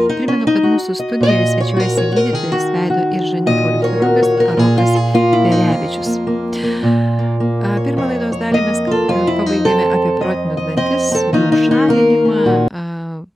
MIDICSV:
0, 0, Header, 1, 2, 480
1, 0, Start_track
1, 0, Key_signature, -5, "minor"
1, 0, Tempo, 562852
1, 55, Time_signature, 4, 2, 24, 8
1, 10815, End_track
2, 0, Start_track
2, 0, Title_t, "Steel-string acoustic guitar"
2, 0, Program_c, 0, 25
2, 0, Note_on_c, 0, 73, 43
2, 80, Note_on_c, 0, 63, 85
2, 106, Note_off_c, 0, 73, 0
2, 228, Note_off_c, 0, 63, 0
2, 239, Note_on_c, 0, 61, 86
2, 388, Note_off_c, 0, 61, 0
2, 400, Note_on_c, 0, 63, 96
2, 541, Note_on_c, 0, 66, 59
2, 649, Note_off_c, 0, 63, 0
2, 848, Note_on_c, 0, 75, 47
2, 1027, Note_on_c, 0, 46, 64
2, 1046, Note_off_c, 0, 75, 0
2, 1049, Note_on_c, 0, 75, 108
2, 1355, Note_off_c, 0, 75, 0
2, 1368, Note_on_c, 0, 73, 87
2, 1495, Note_off_c, 0, 66, 0
2, 1505, Note_on_c, 0, 66, 66
2, 1532, Note_off_c, 0, 73, 0
2, 1532, Note_on_c, 0, 70, 77
2, 1677, Note_off_c, 0, 70, 0
2, 1684, Note_on_c, 0, 73, 93
2, 1796, Note_off_c, 0, 66, 0
2, 1806, Note_on_c, 0, 66, 47
2, 1845, Note_off_c, 0, 73, 0
2, 1845, Note_on_c, 0, 70, 80
2, 1962, Note_off_c, 0, 66, 0
2, 1984, Note_on_c, 0, 51, 72
2, 1986, Note_off_c, 0, 46, 0
2, 2001, Note_off_c, 0, 70, 0
2, 2001, Note_on_c, 0, 68, 97
2, 2148, Note_on_c, 0, 66, 96
2, 2152, Note_off_c, 0, 68, 0
2, 2406, Note_off_c, 0, 66, 0
2, 2472, Note_on_c, 0, 66, 59
2, 2953, Note_on_c, 0, 46, 72
2, 2958, Note_on_c, 0, 75, 113
2, 3257, Note_on_c, 0, 70, 46
2, 3270, Note_off_c, 0, 75, 0
2, 3274, Note_on_c, 0, 73, 92
2, 3415, Note_off_c, 0, 66, 0
2, 3425, Note_on_c, 0, 66, 61
2, 3426, Note_off_c, 0, 70, 0
2, 3429, Note_on_c, 0, 70, 85
2, 3430, Note_off_c, 0, 73, 0
2, 3588, Note_off_c, 0, 70, 0
2, 3604, Note_on_c, 0, 73, 94
2, 3719, Note_off_c, 0, 66, 0
2, 3729, Note_on_c, 0, 66, 48
2, 3753, Note_on_c, 0, 70, 92
2, 3755, Note_off_c, 0, 73, 0
2, 3886, Note_off_c, 0, 66, 0
2, 3888, Note_off_c, 0, 46, 0
2, 3898, Note_on_c, 0, 46, 81
2, 3908, Note_off_c, 0, 51, 0
2, 3916, Note_off_c, 0, 70, 0
2, 3916, Note_on_c, 0, 68, 98
2, 4072, Note_off_c, 0, 68, 0
2, 4072, Note_on_c, 0, 65, 97
2, 4221, Note_on_c, 0, 68, 91
2, 4230, Note_off_c, 0, 65, 0
2, 4384, Note_off_c, 0, 68, 0
2, 4384, Note_on_c, 0, 58, 61
2, 4389, Note_on_c, 0, 65, 99
2, 4542, Note_on_c, 0, 64, 99
2, 4548, Note_off_c, 0, 65, 0
2, 4685, Note_off_c, 0, 58, 0
2, 4688, Note_on_c, 0, 58, 48
2, 4702, Note_off_c, 0, 64, 0
2, 4702, Note_on_c, 0, 63, 99
2, 4855, Note_on_c, 0, 41, 65
2, 4864, Note_off_c, 0, 46, 0
2, 4865, Note_off_c, 0, 63, 0
2, 4873, Note_on_c, 0, 65, 113
2, 5157, Note_off_c, 0, 58, 0
2, 5167, Note_on_c, 0, 58, 50
2, 5336, Note_off_c, 0, 58, 0
2, 5346, Note_on_c, 0, 58, 62
2, 5648, Note_off_c, 0, 58, 0
2, 5657, Note_on_c, 0, 58, 47
2, 5811, Note_off_c, 0, 58, 0
2, 5822, Note_off_c, 0, 41, 0
2, 5824, Note_on_c, 0, 46, 74
2, 6129, Note_on_c, 0, 58, 48
2, 6303, Note_off_c, 0, 58, 0
2, 6311, Note_off_c, 0, 65, 0
2, 6314, Note_on_c, 0, 58, 59
2, 6626, Note_on_c, 0, 73, 44
2, 6786, Note_off_c, 0, 46, 0
2, 6794, Note_on_c, 0, 41, 67
2, 6797, Note_off_c, 0, 73, 0
2, 6806, Note_on_c, 0, 73, 47
2, 7086, Note_off_c, 0, 73, 0
2, 7096, Note_on_c, 0, 73, 44
2, 7249, Note_off_c, 0, 58, 0
2, 7259, Note_on_c, 0, 58, 58
2, 7271, Note_off_c, 0, 73, 0
2, 7283, Note_on_c, 0, 75, 91
2, 7564, Note_on_c, 0, 65, 46
2, 7595, Note_off_c, 0, 75, 0
2, 7602, Note_on_c, 0, 69, 95
2, 7721, Note_off_c, 0, 58, 0
2, 7723, Note_off_c, 0, 65, 0
2, 7735, Note_off_c, 0, 41, 0
2, 7746, Note_on_c, 0, 41, 73
2, 7753, Note_on_c, 0, 65, 99
2, 7754, Note_off_c, 0, 69, 0
2, 7908, Note_on_c, 0, 64, 95
2, 7909, Note_off_c, 0, 65, 0
2, 8070, Note_off_c, 0, 64, 0
2, 8070, Note_on_c, 0, 63, 93
2, 8227, Note_off_c, 0, 63, 0
2, 8228, Note_on_c, 0, 60, 64
2, 8230, Note_on_c, 0, 69, 104
2, 8693, Note_off_c, 0, 41, 0
2, 8703, Note_on_c, 0, 41, 62
2, 8706, Note_off_c, 0, 69, 0
2, 8708, Note_on_c, 0, 75, 50
2, 9005, Note_off_c, 0, 75, 0
2, 9015, Note_on_c, 0, 75, 49
2, 9170, Note_off_c, 0, 60, 0
2, 9177, Note_off_c, 0, 75, 0
2, 9181, Note_on_c, 0, 60, 63
2, 9188, Note_on_c, 0, 75, 100
2, 9470, Note_off_c, 0, 60, 0
2, 9480, Note_on_c, 0, 60, 50
2, 9504, Note_off_c, 0, 75, 0
2, 9506, Note_on_c, 0, 69, 94
2, 9639, Note_off_c, 0, 60, 0
2, 9660, Note_off_c, 0, 41, 0
2, 9660, Note_on_c, 0, 51, 70
2, 9661, Note_on_c, 0, 58, 51
2, 9663, Note_off_c, 0, 69, 0
2, 9669, Note_on_c, 0, 63, 98
2, 9814, Note_off_c, 0, 63, 0
2, 9824, Note_on_c, 0, 63, 101
2, 9951, Note_off_c, 0, 58, 0
2, 9955, Note_on_c, 0, 58, 46
2, 9975, Note_off_c, 0, 63, 0
2, 9986, Note_on_c, 0, 63, 91
2, 10130, Note_off_c, 0, 58, 0
2, 10134, Note_on_c, 0, 58, 60
2, 10142, Note_off_c, 0, 63, 0
2, 10148, Note_on_c, 0, 70, 102
2, 10447, Note_on_c, 0, 61, 45
2, 10618, Note_on_c, 0, 46, 64
2, 10621, Note_off_c, 0, 70, 0
2, 10626, Note_on_c, 0, 66, 52
2, 10815, Note_off_c, 0, 46, 0
2, 10815, Note_off_c, 0, 51, 0
2, 10815, Note_off_c, 0, 58, 0
2, 10815, Note_off_c, 0, 61, 0
2, 10815, Note_off_c, 0, 66, 0
2, 10815, End_track
0, 0, End_of_file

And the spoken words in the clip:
Primenu, kad mūsų studijoje svečiuojasi gydytojas veido ir žandikaulių chirurgas Rokas Perevičius. Pirmą laidos dalį mes e, pabaigėme apie protinius dantis, jų šalinimą,